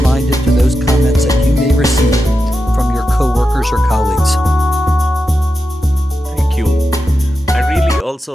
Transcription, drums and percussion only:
0.05 kick, hi-hat pedal, shaker
0.19 shaker
0.32 cross-stick, shaker
0.47 shaker
0.59 kick, shaker
0.75 shaker
0.87 cross-stick, shaker
1.01 shaker
1.15 kick, shaker
1.29 cross-stick, shaker
1.43 shaker
1.56 shaker
1.70 kick, shaker
1.84 cross-stick, snare, shaker
1.97 cross-stick, open hi-hat, shaker
2.12 snare, shaker
2.25 shaker
2.39 shaker
2.52 shaker
2.67 shaker
2.79 shaker
2.95 shaker
3.08 shaker
3.22 shaker
3.35 shaker
3.50 shaker
3.63 shaker
3.76 shaker
3.90 shaker
4.05 shaker
4.17 shaker
4.32 shaker
4.45 shaker
4.59 shaker
4.72 shaker
4.87 shaker
5.00 shaker
5.15 shaker
5.28 shaker
5.42 shaker
5.55 shaker
5.70 shaker
5.83 shaker
5.96 shaker
6.10 shaker
6.25 shaker
6.37 shaker
6.52 shaker
6.65 shaker
6.80 shaker
6.93 cross-stick, shaker
7.07 shaker
7.20 shaker
7.35 shaker
7.48 cross-stick, shaker
7.62 shaker
7.75 shaker
7.90 cross-stick, shaker

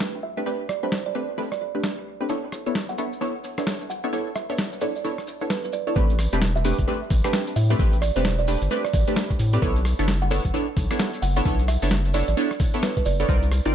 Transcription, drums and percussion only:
0.00 snare
0.69 cross-stick
0.92 snare
1.52 cross-stick
1.84 snare
2.29 maracas
2.52 cross-stick, maracas
2.66 maracas
2.75 snare, maracas
2.89 maracas
2.98 maracas
3.13 maracas
3.21 maracas
3.44 maracas
3.57 cross-stick, maracas
3.67 snare, maracas
3.81 maracas
3.91 maracas
4.04 maracas
4.13 maracas
4.35 cross-stick, maracas
4.50 maracas
4.58 snare, maracas
4.72 maracas
4.81 maracas
4.96 maracas
5.05 maracas
5.18 cross-stick
5.27 maracas
5.41 maracas
5.50 snare, maracas
5.64 maracas
5.73 maracas
5.87 maracas
5.96 kick, maracas
6.10 closed hi-hat
6.19 cross-stick, open hi-hat, maracas
6.33 closed hi-hat, maracas
6.42 snare, maracas
6.56 maracas
6.65 open hi-hat, maracas
6.79 kick, closed hi-hat, maracas
6.88 maracas
7.10 kick, open hi-hat, maracas
7.24 cross-stick, closed hi-hat, maracas
7.33 snare, maracas
7.47 closed hi-hat, maracas
7.56 open hi-hat, maracas
7.70 closed hi-hat, maracas
7.79 kick, maracas
7.93 closed hi-hat
8.02 cross-stick, open hi-hat, maracas
8.15 closed hi-hat, maracas
8.25 snare, maracas
8.40 maracas
8.48 open hi-hat, maracas
8.62 closed hi-hat, maracas
8.70 maracas
8.85 cross-stick
8.93 kick, open hi-hat, maracas
9.07 closed hi-hat, maracas
9.16 snare, maracas
9.30 kick, closed hi-hat, maracas
9.39 open hi-hat, maracas
9.53 closed hi-hat, maracas
9.62 kick, maracas
9.76 closed hi-hat
9.85 cross-stick, open hi-hat, maracas
9.99 closed hi-hat, maracas
10.08 snare, maracas
10.22 maracas
10.31 open hi-hat, maracas
10.45 kick, closed hi-hat, maracas
10.54 maracas
10.77 kick, open hi-hat, maracas
10.91 cross-stick, closed hi-hat, maracas
10.99 snare, maracas
11.14 closed hi-hat, maracas
11.22 open hi-hat, maracas
11.36 closed hi-hat, maracas
11.45 kick, maracas
11.59 closed hi-hat
11.68 cross-stick, open hi-hat, maracas
11.82 closed hi-hat, maracas
11.91 snare, maracas
12.05 closed hi-hat, maracas
12.14 open hi-hat, maracas
12.28 closed hi-hat, maracas
12.37 maracas
12.51 cross-stick
12.60 kick, open hi-hat, maracas
12.74 closed hi-hat, maracas
12.83 snare, maracas
12.97 kick, closed hi-hat, maracas
13.06 open hi-hat, maracas
13.20 closed hi-hat, maracas
13.29 kick, maracas
13.43 closed hi-hat
13.52 cross-stick, open hi-hat, maracas
13.65 closed hi-hat, maracas

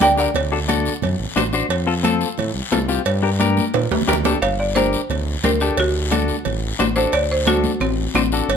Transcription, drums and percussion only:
0.00 cowbell, high conga, short guiro
0.18 short guiro
0.34 cowbell, low conga, long guiro
0.69 cowbell, high conga, short guiro
0.86 short guiro
1.02 cowbell, low conga, long guiro
1.36 cowbell, high conga, low timbale, short guiro
1.53 short guiro
1.70 cowbell, long guiro
2.04 cowbell, high conga, short guiro
2.21 short guiro
2.38 cowbell, low conga, long guiro
2.71 cowbell, high conga, low timbale, short guiro
2.89 short guiro
3.05 cowbell, long guiro
3.40 cowbell, high conga, short guiro
3.57 high conga, short guiro
3.74 cowbell, low conga, high timbale, long guiro
3.91 high conga, low timbale
4.02 low conga
4.08 cowbell, low timbale, short guiro
4.13 low conga
4.24 low conga, low timbale, short guiro
4.42 cowbell, long guiro
4.76 cowbell, high conga, short guiro
4.93 short guiro
5.10 cowbell, low conga, long guiro
5.44 cowbell, high conga, short guiro
5.60 short guiro
5.77 cowbell, low conga, long guiro
6.11 cowbell, high conga, short guiro
6.28 short guiro
6.45 cowbell, low conga, long guiro
6.79 cowbell, high conga, low timbale, short guiro
6.96 short guiro
7.12 cowbell, long guiro
7.47 cowbell, high conga, short guiro
7.64 high conga, short guiro
7.80 cowbell, low conga, long guiro
8.15 cowbell, high conga, short guiro
8.32 short guiro
8.49 cowbell, long guiro

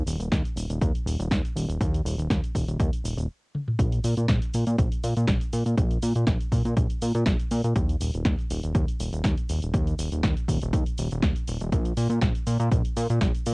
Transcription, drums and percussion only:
0.07 open hi-hat, cabasa
0.20 closed hi-hat, cabasa
0.32 kick, snare, closed hi-hat, cabasa
0.45 closed hi-hat, cabasa
0.57 open hi-hat, cabasa
0.70 closed hi-hat, cabasa
0.81 kick, closed hi-hat, cabasa
0.95 closed hi-hat, cabasa
1.07 open hi-hat, cabasa
1.20 closed hi-hat, cabasa
1.31 kick, snare, closed hi-hat, cabasa
1.45 closed hi-hat, cabasa
1.57 open hi-hat, cabasa
1.69 closed hi-hat, cabasa
1.81 kick, closed hi-hat, cabasa
1.94 closed hi-hat, cabasa
2.06 open hi-hat, cabasa
2.19 closed hi-hat, cabasa
2.30 kick, snare, closed hi-hat, cabasa
2.44 closed hi-hat, cabasa
2.55 kick, open hi-hat, cabasa
2.68 closed hi-hat, cabasa
2.80 kick, closed hi-hat, cabasa
2.93 closed hi-hat, cabasa
3.05 open hi-hat, cabasa
3.18 closed hi-hat, cabasa
3.55 high tom
3.68 mid tom
3.79 kick, closed hi-hat, cabasa
3.92 closed hi-hat, cabasa
4.04 open hi-hat, cabasa
4.17 closed hi-hat, cabasa
4.28 kick, snare, closed hi-hat, cabasa
4.42 closed hi-hat, cabasa
4.54 open hi-hat, cabasa
4.67 closed hi-hat, cabasa
4.78 kick, closed hi-hat, cabasa
4.92 closed hi-hat, cabasa
5.04 open hi-hat, cabasa
5.17 closed hi-hat, cabasa
5.27 kick, snare, closed hi-hat, cabasa
5.41 closed hi-hat, cabasa
5.53 open hi-hat, cabasa
5.66 closed hi-hat, cabasa
5.77 kick, closed hi-hat, cabasa
5.91 closed hi-hat, cabasa
6.02 open hi-hat, cabasa
6.15 closed hi-hat, cabasa
6.27 kick, snare, closed hi-hat, cabasa
6.40 closed hi-hat, cabasa
6.52 kick, open hi-hat, cabasa
6.65 closed hi-hat, cabasa
6.77 kick, closed hi-hat, cabasa
6.90 closed hi-hat, cabasa
7.02 open hi-hat, cabasa
7.15 closed hi-hat, cabasa
7.26 kick, snare, closed hi-hat, cabasa
7.40 closed hi-hat, cabasa
7.51 open hi-hat, cabasa
7.64 closed hi-hat, cabasa
7.76 kick, closed hi-hat, cabasa
7.89 closed hi-hat, cabasa
8.01 open hi-hat, cabasa
8.14 closed hi-hat, cabasa
8.25 kick, snare, closed hi-hat, cabasa
8.39 closed hi-hat, cabasa
8.50 open hi-hat, cabasa
8.63 closed hi-hat, cabasa
8.75 kick, closed hi-hat, cabasa
8.88 closed hi-hat, cabasa
9.00 open hi-hat, cabasa
9.13 closed hi-hat, cabasa
9.24 kick, snare, closed hi-hat, cabasa
9.38 closed hi-hat, cabasa
9.49 open hi-hat, cabasa
9.62 closed hi-hat, cabasa
9.74 kick, closed hi-hat, cabasa
9.87 closed hi-hat, cabasa
9.99 open hi-hat, cabasa
10.12 closed hi-hat, cabasa
10.23 kick, snare, closed hi-hat, cabasa
10.37 closed hi-hat, cabasa
10.48 kick, open hi-hat, cabasa
10.61 closed hi-hat, cabasa
10.73 kick, closed hi-hat, cabasa
10.86 closed hi-hat, cabasa
10.98 open hi-hat, cabasa
11.11 closed hi-hat, cabasa
11.22 kick, snare, closed hi-hat, cabasa
11.36 closed hi-hat, cabasa
11.47 open hi-hat, cabasa
11.60 closed hi-hat, cabasa
11.72 kick, closed hi-hat, cabasa
11.85 closed hi-hat, cabasa
11.97 open hi-hat, cabasa
12.10 closed hi-hat, cabasa
12.21 kick, snare, closed hi-hat, cabasa
12.35 closed hi-hat, cabasa
12.47 open hi-hat, cabasa
12.60 closed hi-hat, cabasa
12.72 kick, closed hi-hat, cabasa
12.85 closed hi-hat, cabasa
12.97 open hi-hat, cabasa
13.10 closed hi-hat, cabasa
13.21 kick, snare, closed hi-hat, cabasa
13.35 closed hi-hat, cabasa
13.46 open hi-hat, cabasa

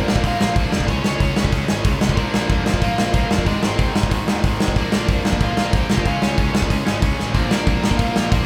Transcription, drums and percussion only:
0.08 snare
0.16 kick
0.24 kick, open hi-hat
0.41 snare
0.56 kick, open hi-hat
0.72 snare
0.80 kick
0.88 kick, open hi-hat
1.04 snare
1.20 kick, open hi-hat
1.36 snare
1.45 kick
1.52 kick, open hi-hat
1.68 snare
1.84 kick, open hi-hat
2.01 snare
2.09 kick
2.17 kick, open hi-hat
2.34 snare
2.49 kick, open hi-hat
2.66 snare
2.74 kick
2.81 kick, open hi-hat
2.98 snare
3.13 kick, open hi-hat
3.31 snare
3.38 kick
3.46 kick, open hi-hat
3.63 snare
3.79 kick, open hi-hat
3.96 snare
4.03 kick
4.11 kick, open hi-hat
4.28 snare
4.44 kick, open hi-hat
4.60 snare
4.68 kick
4.76 kick, open hi-hat
4.92 snare
5.08 kick, open hi-hat
5.25 snare
5.33 kick
5.40 kick, open hi-hat
5.57 snare
5.73 kick, open hi-hat
5.90 snare
5.97 kick
6.05 kick, open hi-hat
6.22 snare
6.38 kick, open hi-hat
6.55 snare
6.62 kick
6.70 kick, open hi-hat
6.87 snare
7.02 kick, open hi-hat
7.19 snare
7.35 kick, open hi-hat
7.51 snare
7.67 kick, open hi-hat
7.84 snare
7.91 kick
7.99 kick, open hi-hat
8.16 snare
8.32 kick, open hi-hat

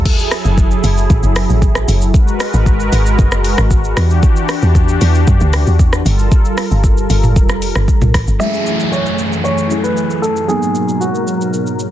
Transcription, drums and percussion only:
0.05 kick, crash
0.19 shaker
0.31 cross-stick, open hi-hat, shaker
0.45 shaker
0.58 kick, shaker
0.71 shaker
0.84 open hi-hat, shaker
0.98 shaker
1.10 kick, shaker
1.23 shaker
1.36 cross-stick, open hi-hat, shaker
1.49 shaker
1.62 kick, shaker
1.75 cross-stick, shaker
1.89 open hi-hat, shaker
2.02 shaker
2.14 kick, shaker
2.28 shaker
2.40 cross-stick, open hi-hat, shaker
2.54 shaker
2.66 kick, shaker
2.80 shaker
2.93 open hi-hat, shaker
3.06 shaker
3.19 kick, shaker
3.32 cross-stick, shaker
3.44 open hi-hat, shaker
3.58 cross-stick, shaker
3.71 kick, shaker
3.84 shaker
3.97 cross-stick, open hi-hat, shaker
4.10 shaker
4.23 kick, shaker
4.36 shaker
4.49 cross-stick, open hi-hat, shaker
4.62 shaker
4.75 kick, shaker
4.89 shaker
5.01 open hi-hat, shaker
5.15 shaker
5.27 kick, shaker
5.40 shaker
5.53 cross-stick, open hi-hat, shaker
5.67 shaker
5.79 kick, shaker
5.93 cross-stick, shaker
6.06 open hi-hat, shaker
6.19 shaker
6.32 kick, shaker
6.45 shaker
6.58 cross-stick, open hi-hat, shaker
6.71 shaker
6.84 kick, shaker
6.97 shaker
7.10 open hi-hat, shaker
7.24 mid tom, shaker
7.36 kick, shaker
7.49 cross-stick, shaker
7.62 open hi-hat, shaker
7.76 cross-stick, shaker
7.88 kick, shaker
8.02 mid tom, shaker
8.14 kick, cross-stick, open hi-hat, shaker
8.28 shaker
8.40 shaker
8.54 shaker
8.66 shaker
8.80 shaker
8.93 shaker
9.06 shaker
9.19 shaker
9.32 shaker
9.45 shaker
9.58 shaker
9.71 shaker
9.84 shaker
9.97 shaker
10.11 shaker
10.23 shaker
10.36 shaker
10.49 shaker
10.63 shaker
10.75 shaker
10.89 shaker
11.02 shaker
11.15 shaker
11.27 shaker
11.41 shaker
11.54 shaker
11.67 shaker
11.79 shaker

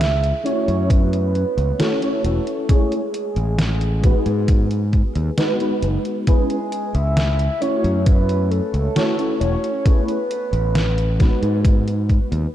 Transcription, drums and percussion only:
0.01 snare, closed hi-hat
0.24 closed hi-hat
0.46 closed hi-hat
0.68 closed hi-hat
0.90 kick, closed hi-hat
1.13 closed hi-hat
1.35 closed hi-hat
1.58 closed hi-hat
1.80 snare, closed hi-hat
2.02 closed hi-hat
2.24 closed hi-hat
2.47 closed hi-hat
2.69 kick, closed hi-hat
2.92 closed hi-hat
3.14 closed hi-hat
3.36 closed hi-hat
3.58 snare, closed hi-hat
3.81 closed hi-hat
4.04 kick, closed hi-hat
4.26 closed hi-hat
4.48 kick, closed hi-hat
4.71 closed hi-hat
4.93 kick, closed hi-hat
5.15 closed hi-hat
5.38 snare, closed hi-hat
5.60 closed hi-hat
5.82 closed hi-hat
6.05 closed hi-hat
6.27 kick, closed hi-hat
6.50 closed hi-hat
6.72 closed hi-hat
6.95 closed hi-hat
7.17 snare, closed hi-hat
7.39 closed hi-hat
7.62 closed hi-hat
7.84 closed hi-hat
8.06 kick, closed hi-hat
8.29 closed hi-hat
8.52 closed hi-hat
8.74 closed hi-hat
8.96 snare, closed hi-hat
9.19 closed hi-hat
9.41 closed hi-hat
9.64 closed hi-hat
9.86 kick, closed hi-hat
10.08 closed hi-hat
10.31 closed hi-hat
10.53 closed hi-hat
10.75 snare, closed hi-hat
10.98 closed hi-hat
11.20 kick, snare, closed hi-hat
11.43 closed hi-hat
11.65 kick, closed hi-hat
11.88 closed hi-hat
12.09 kick, closed hi-hat
12.32 closed hi-hat

